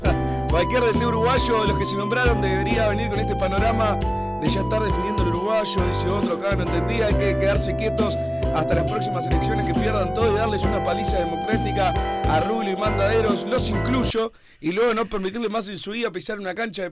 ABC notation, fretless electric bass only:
X:1
M:4/4
L:1/16
Q:"Swing 16ths" 1/4=68
K:G
V:1 name="Fretless electric bass" clef=bass
C,,4 E,,2 z D,, z2 C,,2 _A,,,2 _B,,,2 | G,,,4 B,,,2 z A,,, z2 G,,,2 z B,,, B,,,2 | C,,4 E,,2 z D,, z2 C,,2 _A,,, _G,,, =F,,,2 | G,,,4 B,,,2 z A,,, z2 G,,,2 z =F,,, A,,, B,,, |]